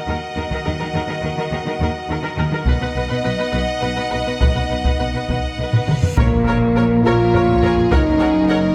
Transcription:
0.00 2.63 A#3 soft
0.00 2.63 F#4 soft
0.00 2.62 D#5 soft
0.00 2.62 F#5 soft
0.07 0.14 D#2 soft
0.07 0.13 D#3 soft
0.07 0.15 A#4 soft
0.36 0.43 D#2 soft
0.36 0.42 D#3 soft
0.36 0.43 A#4 soft
0.51 0.56 D#3 soft
0.51 0.58 A#4 soft
0.51 taiko soft
0.65 0.72 D#2 soft
0.65 0.71 D#3 soft
0.65 0.71 A#4 soft
0.79 0.85 D#3 soft
0.79 0.85 A#4 soft
0.93 1.00 D#2 soft
0.93 0.99 D#3 soft
0.93 1.00 A#4 medium
1.07 1.13 D#3 soft
1.07 1.16 A#4 soft
1.22 1.28 D#2 soft
1.22 1.28 D#3 soft
1.22 1.30 A#4 soft
1.36 1.42 D#3 medium
1.36 1.45 A#4 soft
1.52 1.58 D#2 soft
1.52 1.57 D#3 soft
1.52 1.58 A#4 soft
1.65 1.71 D#3 soft
1.65 1.74 A#4 soft
1.79 1.86 D#2 medium
1.79 1.85 D#3 medium
1.79 1.88 A#4 medium
2.09 2.15 D#2 soft
2.09 2.15 D#3 soft
2.09 2.17 A#4 soft
2.22 2.28 D#3 medium
2.22 2.30 A#4 medium
2.37 2.43 D#2 soft
2.37 2.43 D#3 soft
2.37 2.45 A#4 soft
2.51 2.57 D#3 soft
2.51 2.60 A#4 medium
2.65 2.72 B1 medium
2.65 2.71 B2 medium
2.65 5.84 B3 medium
2.65 5.84 D#4 medium
2.65 2.74 B4 medium
2.65 5.94 D#5 medium
2.65 5.93 F#5 medium
2.65 taiko medium
2.81 2.86 B2 soft
2.81 2.88 B4 soft
2.95 3.01 B1 soft
2.95 3.01 B2 soft
2.95 3.02 B4 soft
3.10 3.15 B2 medium
3.10 3.16 B4 medium
3.24 3.30 B1 soft
3.24 3.30 B2 soft
3.24 3.30 B4 medium
3.39 3.45 B2 soft
3.39 3.45 B4 soft
3.52 3.60 B1 medium
3.52 3.59 B2 medium
3.52 3.58 B4 medium
3.82 3.89 B1 soft
3.82 3.89 B2 soft
3.82 3.88 B4 soft
3.96 4.03 B2 medium
3.96 4.02 B4 medium
4.10 4.18 B1 soft
4.10 4.18 B2 soft
4.10 4.16 B4 soft
4.26 4.33 B2 soft
4.26 4.32 B4 soft
4.41 4.47 B1 soft
4.41 4.47 B2 medium
4.41 4.47 B4 soft
4.41 taiko medium
4.41 reverse cymbal soft
4.55 4.61 B2 soft
4.55 4.61 B4 soft
4.70 4.77 B1 soft
4.70 4.76 B2 soft
4.70 4.76 B4 soft
4.84 4.91 B2 soft
4.84 4.91 B4 soft
4.84 taiko medium
5.00 5.05 B1 soft
5.00 5.06 B2 soft
5.00 5.06 B4 soft
5.14 5.20 B2 soft
5.14 5.20 B4 soft
5.29 5.35 B1 soft
5.29 5.35 B2 soft
5.29 5.36 B4 soft
5.29 taiko medium
5.58 5.64 B1 soft
5.58 5.64 B2 soft
5.58 5.66 B4 soft
5.73 5.79 B2 soft
5.73 5.80 B4 soft
5.73 taiko low-mid medium
5.87 5.94 B1 soft
5.87 5.93 B2 soft
5.87 5.95 B4 soft
5.87 taiko mid medium
6.02 6.08 B2 soft
6.02 6.09 B4 soft
6.02 taiko low medium
6.17 6.96 A#1 medium
6.17 6.95 A#2 medium
6.17 7.02 A#3 medium
6.17 6.25 A#4 medium
6.17 6.27 C#5 medium
6.17 taiko loud
6.17 impact medium
6.47 6.55 A#4 medium
6.47 6.57 C#5 medium
6.76 6.84 A#4 medium
6.76 6.86 C#5 medium
7.05 7.83 A#1 medium
7.05 7.82 A#2 medium
7.05 7.92 F4 loud
7.05 7.32 A#4 medium
7.05 7.15 A#4 medium
7.05 7.14 C#5 medium
7.34 7.43 A#4 medium
7.34 7.64 C#5 medium
7.34 7.44 C#5 medium
7.34 taiko low medium
7.49 taiko medium
7.63 7.92 G#4 medium
7.63 7.71 A#4 medium
7.63 7.73 C#5 medium
7.63 taiko low medium
7.77 taiko low soft
7.92 8.69 F#1 medium
7.92 8.68 F#2 medium
7.92 8.75 D#4 loud
7.92 8.00 A#4 medium
7.92 8.22 A#4 medium
7.92 8.01 C#5 medium
7.92 8.01 F#5 medium
7.92 taiko loud
8.19 8.50 G#4 medium
8.19 8.29 A#4 medium
8.19 8.27 C#5 medium
8.19 8.28 F#5 medium
8.49 8.75 A#4 medium
8.49 8.58 A#4 medium
8.49 8.58 C#5 medium
8.49 8.57 F#5 medium

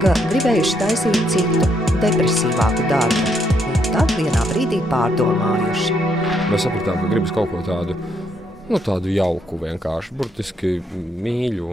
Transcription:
0.00 4.54 E3 medium
0.00 0.61 G3 medium
0.00 0.60 F#4 medium
0.06 kick loud
0.06 closed hi-hat soft
0.15 snare loud
0.15 closed hi-hat medium
0.31 closed hi-hat soft
0.40 closed hi-hat medium
0.55 closed hi-hat soft
0.60 closed hi-hat soft
0.65 4.54 A3 medium
0.65 4.54 F#4 medium
0.65 closed hi-hat medium
0.72 closed hi-hat soft
0.80 closed hi-hat soft
0.82 closed hi-hat soft
0.84 closed hi-hat soft
0.85 closed hi-hat soft
0.87 closed hi-hat soft
0.89 closed hi-hat medium
1.14 snare loud
1.14 closed hi-hat medium
1.29 closed hi-hat soft
1.38 closed hi-hat medium
1.54 closed hi-hat soft
1.63 kick medium
1.63 closed hi-hat medium
1.88 kick loud
1.88 closed hi-hat medium
2.07 closed hi-hat soft
2.12 closed hi-hat medium
2.27 closed hi-hat soft
2.37 closed hi-hat medium
2.52 closed hi-hat soft
2.57 closed hi-hat soft
2.61 kick medium
2.61 closed hi-hat medium
2.69 closed hi-hat soft
2.77 closed hi-hat soft
3.01 closed hi-hat medium
3.11 snare loud
3.11 closed hi-hat medium
3.16 snare medium
3.19 snare medium
3.26 snare medium
3.26 snare soft
3.26 closed hi-hat soft
3.32 snare soft
3.32 closed hi-hat medium
3.40 closed hi-hat medium
3.43 closed hi-hat medium
3.50 kick loud
3.50 closed hi-hat soft
3.60 closed hi-hat medium
3.75 kick medium
3.75 closed hi-hat soft
3.84 closed hi-hat medium
3.99 kick loud
3.99 closed hi-hat soft
4.09 snare loud
4.09 closed hi-hat medium
4.24 closed hi-hat soft
4.30 kick loud
4.30 closed hi-hat soft
4.33 closed hi-hat medium
4.37 closed hi-hat medium
4.37 closed hi-hat soft
4.41 closed hi-hat medium
4.45 closed hi-hat soft
4.49 closed hi-hat soft
4.51 closed hi-hat soft
4.53 closed hi-hat soft
4.56 8.51 E3 medium
4.56 8.51 G3 medium
4.56 8.51 F#4 medium
4.56 closed hi-hat soft

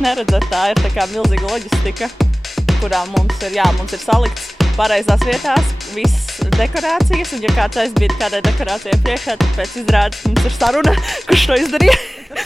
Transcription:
0.05 open hi-hat medium
0.18 closed hi-hat soft
0.28 kick loud
0.28 closed hi-hat medium
0.42 cross-stick medium
0.42 closed hi-hat soft
0.52 open hi-hat loud
0.66 closed hi-hat soft
0.77 kick loud
0.77 snare loud
0.77 closed hi-hat medium
0.90 closed hi-hat soft
1.01 open hi-hat medium
1.14 closed hi-hat soft
1.24 kick loud
1.24 closed hi-hat medium
1.37 cross-stick medium
1.37 closed hi-hat soft
1.48 open hi-hat loud
1.62 closed hi-hat soft
1.72 kick loud
1.72 cross-stick medium
1.72 snare loud
1.72 closed hi-hat medium
1.85 closed hi-hat soft
1.96 open hi-hat medium
2.10 closed hi-hat soft
2.21 kick loud
2.21 closed hi-hat medium
2.34 closed hi-hat soft
2.45 open hi-hat loud
2.58 kick medium
2.58 closed hi-hat soft
2.69 kick loud
2.69 snare loud
2.69 closed hi-hat medium
2.82 closed hi-hat soft
2.93 open hi-hat medium
3.06 closed hi-hat soft
3.17 kick loud
3.17 closed hi-hat medium
3.30 cross-stick medium
3.30 closed hi-hat soft
3.41 open hi-hat loud
3.54 closed hi-hat soft
3.65 kick loud
3.65 cross-stick medium
3.65 snare loud
3.65 closed hi-hat medium
3.78 closed hi-hat soft
3.88 open hi-hat loud
4.02 closed hi-hat soft
4.13 kick loud
4.13 closed hi-hat medium
4.26 cross-stick medium
4.26 closed hi-hat soft
4.36 open hi-hat loud
4.50 closed hi-hat soft
4.61 kick loud
4.61 snare loud
4.61 closed hi-hat medium
4.74 closed hi-hat soft
4.85 open hi-hat medium
4.98 closed hi-hat soft
5.09 kick loud
5.09 closed hi-hat medium
5.22 cross-stick medium
5.22 closed hi-hat soft
5.33 snare soft
5.33 open hi-hat loud
5.46 closed hi-hat soft
5.56 kick loud
5.56 cross-stick medium
5.56 snare loud
5.56 closed hi-hat medium
5.70 closed hi-hat soft
5.81 open hi-hat medium
5.94 closed hi-hat soft
6.04 kick loud
6.04 closed hi-hat medium
6.18 closed hi-hat soft
6.28 open hi-hat loud
6.42 kick medium
6.42 closed hi-hat soft
6.52 kick loud
6.52 snare loud
6.52 closed hi-hat medium
6.65 closed hi-hat soft
6.76 open hi-hat medium
6.89 closed hi-hat soft
7.00 kick loud
7.00 closed hi-hat medium
7.13 cross-stick medium
7.13 closed hi-hat soft
7.24 open hi-hat loud
7.37 closed hi-hat soft
7.48 kick loud
7.48 cross-stick medium
7.48 snare loud
7.48 closed hi-hat medium
7.61 closed hi-hat soft
7.72 open hi-hat medium
7.85 closed hi-hat soft
7.96 kick loud
7.96 closed hi-hat medium
8.10 cross-stick medium
8.10 closed hi-hat soft
8.20 open hi-hat loud
8.34 closed hi-hat soft
8.44 kick loud
8.44 snare loud
8.44 closed hi-hat medium
8.58 closed hi-hat soft
8.69 open hi-hat medium
8.82 closed hi-hat soft
8.93 kick loud
8.93 closed hi-hat medium
9.06 cross-stick medium
9.06 closed hi-hat soft
9.17 open hi-hat loud
9.30 closed hi-hat soft
9.41 kick loud
9.41 cross-stick medium
9.41 snare loud
9.41 closed hi-hat medium
9.54 closed hi-hat soft
9.64 open hi-hat medium
9.78 closed hi-hat soft
9.88 kick loud
9.88 closed hi-hat medium
10.01 closed hi-hat soft
10.12 open hi-hat loud
10.25 kick medium
10.25 closed hi-hat soft
10.36 kick loud
10.36 snare loud
10.36 closed hi-hat medium
10.49 closed hi-hat soft
10.60 open hi-hat medium
10.73 closed hi-hat soft
10.84 kick loud
10.84 closed hi-hat medium
10.97 cross-stick medium
10.97 closed hi-hat soft
11.08 open hi-hat loud
11.21 closed hi-hat soft
11.32 kick loud
11.32 cross-stick medium
11.32 snare loud
11.32 closed hi-hat medium
11.45 closed hi-hat soft
11.56 open hi-hat medium
11.69 closed hi-hat soft
11.80 kick loud
11.80 closed hi-hat loud

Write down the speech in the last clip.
neredzat, tā ir tā milzīga loģistika. Kurā mums ir, jā, mums ir salikts pareizās vietās, visas dekorācijas. Un, ja kāds aizbīd kādai dekorācijai priekšā, tad pēc izrādes mums ir saruna, kurš to izdarīja.